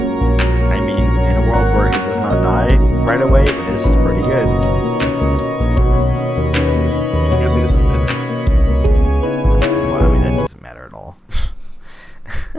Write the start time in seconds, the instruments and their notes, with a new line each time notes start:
Already playing: nylon-string guitar F#2 A#3, synth keys G#3 A#3 C#4 F4 F#4 A#4, analog synth pad A#4 C#5 A#5 C#6
0.01 nylon-string guitar C#4
0.21 analog synth bass A#1, nylon-string guitar A#3
0.39 nylon-string guitar C#4, clap
0.60 nylon-string guitar A#3
0.77 analog synth bass A#1, nylon-string guitar C#4
0.98 analog synth bass A#1, nylon-string guitar A#3
1.16 nylon-string guitar F#2
1.37 nylon-string guitar A#3
1.53 analog synth bass G#1, nylon-string guitar C#4, synth keys A#4 F#5
1.75 nylon-string guitar A#3
1.93 nylon-string guitar C#4, clap
2.14 nylon-string guitar A#3
2.30 analog synth bass A#1, nylon-string guitar C#4, synth keys F#4 D#5
2.52 nylon-string guitar A#3
2.69 analog synth bass B1, synth keys D#3 A#3 C#4, analog synth pad C#5 D#5 A#5, kick, closed hi-hat
2.91 nylon-string guitar A#3
3.07 nylon-string guitar C#4, synth keys F4 C#5
3.29 analog synth bass F#1, nylon-string guitar A#3, kick
3.46 nylon-string guitar C#4, clap, closed hi-hat
3.67 analog synth bass A#1, nylon-string guitar A#3
3.84 analog synth bass A#1, synth keys A#2 D#3 C#4 D#4 B4, nylon-string guitar C#4, kick
4.06 nylon-string guitar A#3
4.23 analog synth bass F#1, nylon-string guitar B2, synth keys F#4 D#5, closed hi-hat
4.44 analog synth bass F#1, nylon-string guitar A#3
4.62 nylon-string guitar C#4, closed hi-hat
4.83 nylon-string guitar A#3
5.00 analog synth bass C#2, nylon-string guitar C#4, clap, closed hi-hat
5.21 analog synth bass C#2, nylon-string guitar A#3
5.39 nylon-string guitar C#4, closed hi-hat
5.59 analog synth bass A#1, nylon-string guitar A#3
5.76 analog synth bass B1, nylon-string guitar B2, synth keys D#3 A#3 C#4 F#4 C#5, analog synth pad B5, kick, closed hi-hat
5.98 nylon-string guitar A#3
6.16 nylon-string guitar C#4
6.36 analog synth bass D#2, nylon-string guitar A#3
6.47 synth keys C#5
6.53 nylon-string guitar C#4, synth keys D#4 B4, clap, closed hi-hat
6.75 nylon-string guitar A#3
6.93 analog synth bass D#2, nylon-string guitar C#4
7.13 analog synth bass D#2, nylon-string guitar A#3
7.30 nylon-string guitar B2, synth keys F#4 C#5, closed hi-hat
7.52 nylon-string guitar A#3
7.69 analog synth bass C#2, nylon-string guitar C#4, kick, closed hi-hat
7.91 nylon-string guitar A#3
8.08 nylon-string guitar C#4, clap, closed hi-hat
8.29 nylon-string guitar A#3
8.46 analog synth bass C2, nylon-string guitar C#4, kick, closed hi-hat
8.67 nylon-string guitar A#3
8.84 analog synth bass C#2, nylon-string guitar C#3, synth keys B3 G#4, analog synth pad G#5 C#6, kick, closed hi-hat
9.06 nylon-string guitar B3
9.23 synth keys D#4 B4, nylon-string guitar E4
9.44 analog synth bass G#1, nylon-string guitar B3, kick
9.61 nylon-string guitar E4, synth keys E4 C#5, clap, closed hi-hat
9.83 analog synth bass B1, nylon-string guitar B3
9.93 synth keys G4
10.00 analog synth bass B1, synth keys E3 B3 D#4 G#4, nylon-string guitar E4, kick
10.21 nylon-string guitar B3
10.38 analog synth bass G#1, nylon-string guitar C#3, synth keys E4 B4, closed hi-hat